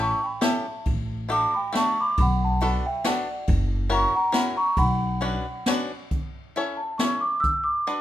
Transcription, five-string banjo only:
0.00 0.20 C#4 medium
0.00 0.20 E4 medium
0.00 0.20 G4 soft
0.00 0.20 A4 medium
0.41 0.65 C#4 medium
0.41 0.65 E4 medium
0.41 0.65 G4 medium
0.41 0.65 A4 medium
1.29 1.53 A3 medium
1.29 1.53 D4 medium
1.29 1.53 F#4 medium
1.29 1.53 A4 medium
1.73 1.97 A3 medium
1.73 1.97 D4 medium
1.73 1.97 F#4 medium
1.73 1.97 A4 medium
2.62 2.85 B3 medium
2.62 2.85 D4 medium
2.62 2.84 F#4 medium
2.62 2.85 A4 medium
3.04 3.28 B3 medium
3.04 3.28 D4 medium
3.04 3.28 F#4 medium
3.04 3.28 A4 medium
3.90 4.13 C#4 medium
3.90 4.13 E4 medium
3.90 4.13 F#4 medium
3.90 4.13 A#4 medium
4.32 4.56 C#4 medium
4.32 4.56 E4 medium
4.32 4.56 F#4 medium
4.32 4.56 A#4 medium
5.21 5.45 C#4 medium
5.21 5.45 D4 medium
5.21 5.45 F#4 medium
5.21 5.45 B4 medium
5.67 5.91 C#4 medium
5.67 5.91 D4 medium
5.67 5.91 F#4 medium
5.67 5.91 B4 medium
6.56 6.80 C#4 medium
6.56 6.79 E4 soft
6.56 6.80 A4 soft
6.56 6.80 C#5 medium
7.00 7.23 C#4 medium
7.00 7.23 E4 soft
7.00 7.23 A4 medium
7.00 7.23 C#5 medium
7.87 8.01 D4 medium
7.87 8.01 F#4 medium
7.87 8.01 B4 medium
7.87 8.01 D5 medium

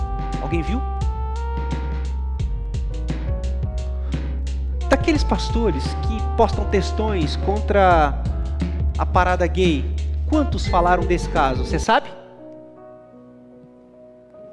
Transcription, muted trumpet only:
0.00 1.03 G4 loud
1.02 1.38 A4 medium
1.36 2.05 A#4 loud
4.83 5.17 F4 medium
5.16 5.86 A4 loud
5.85 6.55 G4 loud
6.54 7.57 F4 medium
10.34 10.49 F4 loud

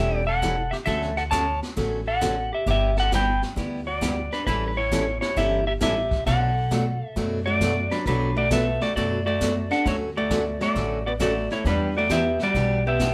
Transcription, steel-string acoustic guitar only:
0.00 0.20 E3 medium
0.00 0.20 G3 medium
0.00 0.20 C#4 medium
0.00 0.20 E4 medium
0.00 0.20 A4 medium
0.42 0.54 E3 medium
0.42 0.54 G3 medium
0.42 0.55 C#4 medium
0.42 0.55 E4 medium
0.42 0.55 A4 medium
0.86 1.09 D3 medium
0.86 1.09 F#3 medium
0.86 1.10 A3 medium
0.86 1.10 C#4 medium
0.86 1.10 F#4 medium
1.31 1.44 D3 medium
1.31 1.44 F#3 medium
1.31 1.44 A3 medium
1.31 1.44 C#4 medium
1.31 1.44 F#4 medium
1.77 1.99 D3 medium
1.77 1.99 F#3 medium
1.77 2.00 A3 medium
1.77 2.00 C#4 medium
1.77 2.00 F#4 medium
2.21 2.34 D3 medium
2.21 2.34 F#3 medium
2.21 2.34 A3 medium
2.21 2.34 C#4 medium
2.21 2.34 F#4 medium
2.67 2.89 G3 medium
2.67 2.90 B3 medium
2.67 2.90 E4 medium
2.67 2.90 G4 medium
3.12 3.24 G3 medium
3.12 3.24 B3 medium
3.12 3.25 E4 medium
3.12 3.25 G4 medium
3.56 3.79 G3 medium
3.56 3.80 B3 medium
3.56 3.80 E4 medium
3.56 3.80 G4 medium
4.01 4.13 G3 medium
4.01 4.14 B3 medium
4.01 4.14 E4 medium
4.01 4.14 G4 medium
4.47 4.70 E3 medium
4.47 4.70 G3 medium
4.47 4.70 C#4 medium
4.47 4.70 E4 medium
4.47 4.70 A4 medium
4.92 5.03 E3 medium
4.92 5.04 G3 medium
4.92 5.04 C#4 medium
4.92 5.04 E4 medium
4.92 5.04 A4 medium
5.36 5.59 E3 medium
5.36 5.59 G3 medium
5.36 5.59 C#4 medium
5.36 5.59 E4 medium
5.36 5.60 A4 medium
5.81 5.93 E3 medium
5.81 5.93 G3 medium
5.81 5.93 C#4 medium
5.81 5.93 E4 medium
5.81 5.93 A4 medium
6.26 6.49 B2 medium
6.26 6.49 F#3 medium
6.26 6.49 A3 medium
6.26 6.49 D4 medium
6.26 6.49 F#4 medium
6.71 6.83 B2 medium
6.71 6.83 F#3 medium
6.71 6.83 A3 medium
6.71 6.83 D4 medium
6.71 6.83 F#4 medium
7.16 7.38 B2 medium
7.16 7.39 F#3 medium
7.16 7.39 A3 medium
7.16 7.39 D4 medium
7.16 7.39 F#4 medium
7.61 7.73 B2 medium
7.61 7.73 F#3 medium
7.61 7.73 A3 medium
7.61 7.73 D4 medium
7.61 7.74 F#4 medium
8.07 8.29 B2 medium
8.07 8.29 F#3 medium
8.07 8.29 A3 medium
8.07 8.29 D4 medium
8.07 8.29 F#4 medium
8.51 8.62 B2 medium
8.51 8.63 F#3 medium
8.51 8.63 A3 medium
8.51 8.63 D4 medium
8.51 8.63 F#4 medium
8.97 9.19 B2 medium
8.97 9.19 F#3 medium
8.97 9.19 A3 medium
8.97 9.19 D4 medium
8.97 9.19 F#4 medium
9.41 9.52 B2 medium
9.41 9.53 F#3 medium
9.41 9.53 A3 medium
9.41 9.53 D4 medium
9.41 9.53 F#4 medium
9.87 10.08 D3 medium
9.87 10.08 F#3 medium
9.87 10.09 A3 medium
9.87 10.08 C#4 medium
9.87 10.09 F#4 medium
10.31 10.42 D3 medium
10.31 10.42 F#3 medium
10.31 10.43 A3 medium
10.31 10.43 C#4 medium
10.31 10.43 F#4 medium
10.76 10.98 D3 medium
10.76 10.98 F#3 medium
10.76 10.98 A3 medium
10.76 10.98 C#4 medium
10.76 10.98 F#4 medium
11.20 11.32 D3 medium
11.20 11.32 F#3 medium
11.20 11.32 A3 medium
11.20 11.32 C#4 medium
11.20 11.32 F#4 medium
11.66 11.88 E3 medium
11.66 11.88 B3 soft
11.66 11.88 D4 medium
11.66 11.88 G4 medium
12.11 12.22 E3 medium
12.11 12.22 B3 medium
12.11 12.22 D4 medium
12.11 12.23 G4 medium
12.55 12.77 E3 medium
12.55 12.77 B3 medium
12.55 12.78 D4 medium
12.55 12.78 G4 medium
13.01 13.12 E3 medium
13.01 13.12 B3 medium
13.01 13.12 D4 medium
13.01 13.12 G4 medium

